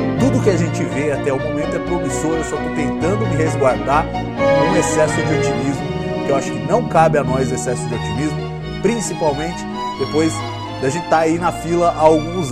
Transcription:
Already playing: A2 G3 A3 C4 D#4 F4 G4 C5
0.06 D#5
0.17 A#1 A#2 F3 D4 F4 D5 F5 A#5
0.30 F3
0.41 A#1 D4 D5 F5 A#5
0.54 F4
0.66 A#1 A#4 D5 F5 A#5
0.78 D5
0.90 A#1 D4 D5 F5 A#5
1.02 A#5
1.14 A#1 D4 F4 D5 F5 A#5
1.26 D5
1.38 A#1 D4 A#4 D5 F5 A#5
1.51 F4
1.62 B1 B2 C#4 F#4 C#5 D#5 F#5
1.74 F#3
1.85 B1 D#4 D#5 F#5
1.97 F#3
2.08 B1 B3 F#4 B4 D#5 F#5
2.20 D#5
2.32 B1 A#3 F#4 A#4 D#5 F#5
2.43 F#5
2.55 B1 B3 B4 D#5 F#5
2.66 F#4
2.78 B1 D#4 D#5 F#5
2.89 F#3
3.01 A#1 A#2 C#4 C#5 F#5 A#5
3.12 F#3
3.23 A#1 A#3 F#5 A#5
3.35 C#4
3.46 A#1 G#3 F#4 G#4 F#5 A#5
3.58 A#4
3.68 A#1 A#3 D#4 A#4 C#5 F#5 A#5
3.81 F#5
3.91 A#1 C#4 C#5 F#5 A#5
4.03 A#4
4.13 A#1 A#3 F#4 F#5 A#5
4.26 C#4
4.36 G#1 G#2 C#4 D#4 C#5 D#5 G#5 B5
4.49 D#3
4.60 B3 B4
4.71 D#4
4.83 G#4
4.94 B4
5.06 A#1 A#2 A#3 D4 A#4 D5 F5 G#5
5.17 F3
5.29 G#3 G#4
5.40 D4
5.52 F3 F4
5.64 G#4
5.76 D#2 D#3 F#3 D#4 F#4 D#5 F#5 A#5
5.85 D#3
5.89 D#3 F#3
6.00 D#3 D#4
6.08 D#3
6.13 D#3 F#4
6.24 D#3 D#4
6.31 D#3
6.38 D#3
6.46 D#3 F#5
6.54 D#3
6.61 D#3 D#5
6.70 D#3 F#5
6.78 D#3
6.85 D#3 D#5
6.94 D#3 F#4
7.01 D#3
7.09 D#3 D#4
7.21 D#2 D#3 F#3 D#4 F#4 D#5 F#5
7.45 A#3 D#4 F#4 A#4 F#5
7.68 F#3 D#4 F#4 D#5 G#5
7.92 D#2 A#3 D#4 F#4 A#4 F#5 A#5
8.14 F#3 D#4 F#4 D#5 F#5
8.38 A#3 D#4 F#4 A#4 F5 F#5
8.60 B1 B2 G#3 D#4 F#4 D#5 F#5
8.83 G#3 B3 F#4 G#4 F#5 A#5
9.05 G#3 D#4 F#4 D#5 G#5
9.28 B1 B3 F#4 G#4 F#5
9.50 G#3 D#4 F#4 D#5 A#5
9.73 G#3 B3 F#4 G#4 F#5 B5
9.95 G#1 G#2 B3 D#4 F4 G#4 F5 C#6
10.18 B3
10.41 D#4 F4 B5
10.65 A1 A2 C4 D#4 F4 F5 A5
10.89 C4
11.13 D#4 F4 G5
11.36 A#1 A#2 A#3 D4 F4 F5
11.61 A#3
11.85 D4
12.08 A#3 D4 F4 F5 D6
12.32 D4 D6

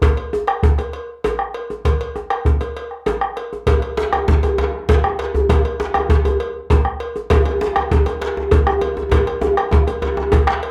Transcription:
0.02 bombo low, cowbell, djembe slap, djembe bass
0.17 cowbell
0.33 djembe tone
0.47 bombo rim, cowbell
0.63 bombo low, djembe slap, djembe bass
0.78 bombo rim, cowbell, djembe tone
0.93 cowbell, djembe slap
1.24 cowbell, djembe slap, djembe tone, djembe bass
1.39 bombo rim
1.54 cowbell
1.70 djembe tone
1.85 bombo low, cowbell, djembe slap, djembe bass
2.01 cowbell
2.16 bombo rim, djembe tone
2.30 bombo rim, cowbell, djembe slap
2.45 bombo low, djembe slap, djembe bass
2.61 cowbell, djembe slap, djembe tone
2.77 cowbell
2.91 bombo rim
3.06 bombo rim, cowbell, djembe slap, djembe tone, djembe bass
3.21 bombo rim, djembe slap
3.36 bombo rim, cowbell, djembe slap
3.53 djembe tone
3.67 bombo low, cowbell, djembe slap, djembe tone, djembe bass
3.82 cowbell
3.97 djembe slap, djembe tone
4.13 bombo rim, cowbell, djembe tone
4.28 bombo low, djembe slap, djembe bass
4.43 bombo rim, cowbell, djembe tone, djembe bass
4.58 cowbell, djembe slap, djembe tone
4.89 bombo low, cowbell, djembe slap, djembe tone, djembe bass
5.04 bombo rim, djembe tone
5.19 cowbell, djembe slap
5.35 djembe tone, djembe bass
5.49 bombo low, cowbell, djembe slap, djembe tone, djembe bass
5.65 cowbell
5.80 djembe slap, djembe tone
5.94 bombo rim, cowbell, djembe tone
6.09 bombo low, djembe slap, djembe bass
6.25 cowbell, djembe tone, djembe bass
6.40 cowbell, djembe slap
6.70 bombo low, cowbell, djembe slap, djembe tone, djembe bass
6.85 bombo rim
7.00 cowbell
7.16 djembe tone
7.30 bombo low, cowbell, djembe slap, djembe tone, djembe bass
7.45 cowbell, djembe tone
7.61 djembe slap, djembe tone
7.76 bombo rim, cowbell, djembe tone
7.91 bombo low, djembe slap, djembe tone, djembe bass
8.06 bombo rim, cowbell, djembe tone
8.21 cowbell, djembe slap
8.37 djembe tone
8.51 bombo low, cowbell, djembe slap, djembe tone, djembe bass
8.67 bombo rim, djembe tone
8.81 cowbell, djembe tone
8.97 djembe tone
9.11 bombo low, cowbell, djembe slap, djembe tone, djembe bass
9.27 bombo rim, cowbell
9.41 bombo rim, djembe slap, djembe tone
9.57 bombo rim, cowbell, djembe slap
9.71 bombo low, djembe slap, djembe tone
9.87 bombo rim, cowbell, djembe slap, djembe tone
10.02 cowbell, djembe tone
10.17 bombo rim, djembe slap, djembe tone
10.32 bombo rim, bombo low, cowbell, djembe slap, djembe tone, djembe bass
10.47 bombo rim, djembe slap
10.63 cowbell

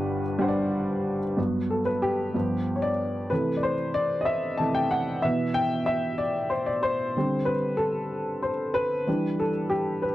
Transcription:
Already playing: G1 G2 G3 B3 D4 G4 B4 F#5
0.39 G3 D4 C5 F#5
0.48 D5
1.37 G2 F#3 B3
1.70 A4
1.85 B4
2.02 G4
2.34 G2 F3 B3
2.76 C#5
2.82 D5
3.30 C3 E3 A3 B4
3.57 D5
3.63 C5
3.94 D5
4.21 D#5
4.25 E5
4.58 C3 E3 A3 A5
4.75 G5
4.91 F#5
5.22 B2 E3 B3 E5
5.54 G5
5.86 E5
6.18 D5
6.50 C5
6.66 D5
6.83 C5
7.17 D3 G3 C4
7.45 B4
7.77 A4
8.43 C5
8.74 B4
9.07 E3 G3 D4
9.40 A4
9.70 G4
10.02 B4

